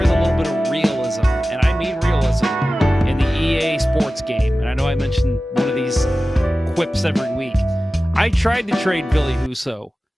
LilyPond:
<<
  \new Staff \with { instrumentName = "Vibraphone" } { \time 4/4 \key e \minor \tempo 4 = 76 e''2. r4 | d''8 e''4 a'8 b'4 b'8 c''8 | d''4 e''4 r2 | }
  \new Staff \with { instrumentName = "Grand piano" } { \time 4/4 \key e \minor <g d' e' fis' a'>4. r2 <g d' e' fis' a'>8 | <b d' e' g' d''>4. r4. <b d' e' g' b'>8 <b, d' e' g' d''>8 | <b e' fis' g' c'' d''>4. r4. <b e' fis' g' d''>8 <b e' fis' g' d''>8 | }
  \new Staff \with { instrumentName = "Horn section" } { \time 4/4 \key e \minor r4. <d b fis'>16 r16 <d b fis'>16 r16 <d b fis'>16 r16 <d b fis'>8. r16 | r1 | r1 | }
  \new Staff \with { instrumentName = "Fingered electric bass" } { \clef bass \time 4/4 \key e \minor e,,8 r2 a,,8 r8 fis,,8 | g,,8 r16 b,,16 r8 b,,8 g,,8 g,,16 r8. fis,,8 | e,8 r16 g,16 r8 g,8 e,8 e,16 r8. c,8 | }
  \new DrumStaff \with { instrumentName = "Drums" } \drummode { \time 4/4 <hh bd>16 hh16 hh16 hh16 <hh sn>16 hh16 <hh bd>16 hh16 <hh bd>16 sn16 hh16 <hh sn>16 sn16 tommh16 toml16 tomfh16 | <cymc bd>8 hh16 hh16 <hh sn>8 <hh bd>8 hh16 sn16 <hh bd>8 <hh sn>8 <hho bd>8 | <hh bd>8 hh16 hh16 <hh sn>8 <hh bd>8 hh16 sn16 <hh bd>16 sn16 <hh sn>8 <hho bd>8 | }
>>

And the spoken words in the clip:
is a little bit of realism, and I mean realism in the EA sports game. And I know I mentioned one of these quips every week. I tried to trade Billy Husso,